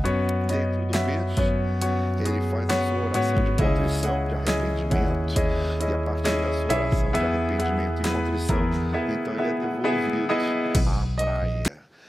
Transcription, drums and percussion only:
0.05 closed hi-hat
0.49 closed hi-hat
0.93 snare, closed hi-hat
1.37 kick, closed hi-hat
1.81 closed hi-hat
2.26 closed hi-hat
2.70 snare, closed hi-hat
3.14 closed hi-hat
3.37 kick
3.58 kick, closed hi-hat
4.03 closed hi-hat
4.47 snare, closed hi-hat
4.91 kick, closed hi-hat
5.36 kick, closed hi-hat
5.81 closed hi-hat
6.25 snare, closed hi-hat
6.70 closed hi-hat
6.92 kick
7.15 closed hi-hat
7.60 closed hi-hat
8.04 snare, closed hi-hat
8.49 kick, closed hi-hat
8.72 snare
10.75 kick, closed hi-hat, crash
11.19 closed hi-hat
11.65 closed hi-hat

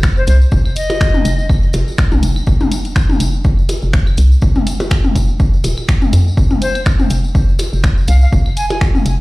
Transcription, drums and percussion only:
0.03 finger snap, kick, closed hi-hat, tambourine
0.17 tambourine
0.27 closed hi-hat, tambourine
0.42 tambourine
0.51 kick, tambourine
0.65 tambourine, claves
0.76 closed hi-hat, tambourine
0.90 closed hi-hat, tambourine, percussion blips
1.01 finger snap, kick, tambourine
1.14 mid tom, tambourine
1.25 closed hi-hat, tambourine
1.39 tambourine
1.49 kick, tambourine, claves
1.63 tambourine
1.73 closed hi-hat, tambourine, percussion blips
1.88 tambourine
1.98 finger snap, kick, closed hi-hat, tambourine
2.12 mid tom, tambourine
2.23 closed hi-hat, tambourine
2.36 tambourine, claves
2.46 kick, tambourine
2.60 mid tom, tambourine
2.71 closed hi-hat, tambourine
2.85 closed hi-hat, tambourine
2.96 finger snap, kick, tambourine
3.09 mid tom, tambourine
3.20 closed hi-hat, tambourine, claves
3.34 tambourine
3.44 kick, tambourine
3.59 tambourine
3.69 closed hi-hat, tambourine, percussion blips
3.82 tambourine
3.93 finger snap, kick, closed hi-hat, tambourine
4.07 tambourine, claves
4.17 closed hi-hat, tambourine
4.32 tambourine
4.42 kick, tambourine
4.55 mid tom, tambourine
4.67 closed hi-hat, tambourine
4.80 closed hi-hat, tambourine, percussion blips
4.90 finger snap, kick, tambourine, claves
5.04 mid tom, tambourine
5.15 kick, closed hi-hat, tambourine
5.29 tambourine
5.40 kick, tambourine
5.53 tambourine
5.64 closed hi-hat, tambourine, percussion blips
5.77 tambourine, claves
5.88 finger snap, kick, closed hi-hat, tambourine
6.02 mid tom, tambourine
6.13 closed hi-hat, tambourine
6.28 tambourine
6.37 kick, tambourine
6.50 mid tom, tambourine
6.62 closed hi-hat, tambourine
6.75 closed hi-hat, tambourine, claves
6.86 finger snap, kick, tambourine
6.99 mid tom, tambourine
7.10 closed hi-hat, tambourine
7.24 tambourine
7.35 kick, tambourine
7.49 tambourine
7.59 closed hi-hat, tambourine, percussion blips, claves
7.73 tambourine
7.83 finger snap, kick, closed hi-hat, tambourine
7.98 tambourine
8.08 closed hi-hat, tambourine
8.21 tambourine
8.32 kick, tambourine
8.46 tambourine, claves
8.57 closed hi-hat, tambourine
8.70 closed hi-hat, tambourine, percussion blips
8.81 finger snap, kick, tambourine
8.95 mid tom, tambourine
9.06 closed hi-hat, tambourine

